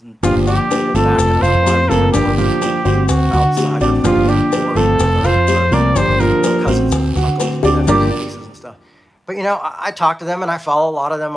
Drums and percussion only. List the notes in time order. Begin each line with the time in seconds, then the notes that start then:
0.23 high bongo, long guiro, maracas
0.47 maracas
0.71 high bongo, short guiro, maracas
0.95 high bongo, short guiro, maracas
1.18 high bongo, long guiro, maracas
1.42 high bongo, maracas
1.66 high bongo, low bongo, short guiro, maracas
1.91 high bongo, short guiro, maracas
2.14 high bongo, long guiro, maracas
2.38 maracas
2.62 high bongo, short guiro, maracas
2.85 high bongo, short guiro, maracas
3.09 high bongo, long guiro, maracas
3.33 high bongo, maracas
3.57 high bongo, low bongo, short guiro, maracas
3.80 high bongo, short guiro, maracas
4.05 high bongo, long guiro, maracas
4.28 maracas
4.52 high bongo, short guiro, maracas
4.76 high bongo, short guiro, maracas
4.99 high bongo, long guiro, maracas
5.24 high bongo, maracas
5.47 high bongo, low bongo, short guiro, maracas
5.72 high bongo, short guiro, maracas
5.96 high bongo, long guiro, maracas
6.20 maracas
6.44 high bongo, short guiro, maracas
6.68 short guiro, maracas
6.92 high bongo, long guiro, maracas
7.16 high bongo, maracas
7.40 high bongo, short guiro, maracas
7.63 low bongo, short guiro, maracas
7.87 low bongo, long guiro, maracas